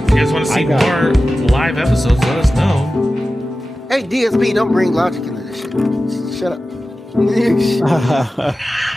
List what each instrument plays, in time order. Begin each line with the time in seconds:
Already playing: string machine G3 A3, felt piano A3 D4 G4
0.07 double bass A1, felt piano D3 B3 C4 G4, string machine D3 D4 B4, kick, closed hi-hat, shaker
0.12 nylon-string guitar A4
0.44 closed hi-hat, shaker
0.78 finger snap, snare, closed hi-hat, shaker
1.01 felt piano D3 B3 C4 G4
1.14 felt piano D3 B3 C4, kick, closed hi-hat, shaker
1.18 felt piano G4
1.37 closed hi-hat, shaker
1.49 kick, closed hi-hat, shaker
1.84 double bass B1, felt piano E5, closed hi-hat, shaker
2.08 kick, closed hi-hat
2.19 felt piano G5, finger snap, snare, closed hi-hat, shaker
2.44 kick
2.55 double bass G1, felt piano A5, closed hi-hat, shaker
2.76 shaker
2.94 felt piano C3 A3 B3 G4
4.30 felt piano C3 A3 B3 G4
4.67 felt piano C3 A3 B3 D4
5.73 felt piano C3 A3 B3
5.77 felt piano D4
7.14 felt piano C3 A3 B3 G4
7.47 felt piano C3 A3 B3 G4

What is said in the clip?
If you guys want to see got- more live episodes, let us know. Hey DSB, don't bring logic into this shit. Shut up.